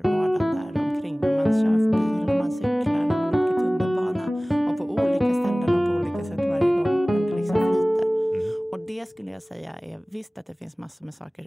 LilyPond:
<<
  \new Staff \with { instrumentName = "Nylon-string guitar" } { \time 4/4 \key fis \minor \tempo 4 = 128 fis'8. e'16 r8 d'8 r8 cis'8 a4 | d'8. cis'16 r8 b8 d'8 e'8 fis'4 | fis'8. e'16 r8 d'8 r8 cis'8 b4 | eis'8. d'16 r8 cis'8 eis'8 fis'8 gis'4 |
a'2. r4 | r1 | }
  \new Staff \with { instrumentName = "Synth pluck" } { \time 4/4 \key fis \minor gis4 cis'4. fis'8 cis'8 a8 | fis4 d'4. fis'8 d'8 b8 | fis4 b4. e'8 b8 gis8 | fis,4 gis4. cis'8 gis8 eis8 |
<fis a cis' fis'>1~ | <fis a cis' fis'>1 | }
>>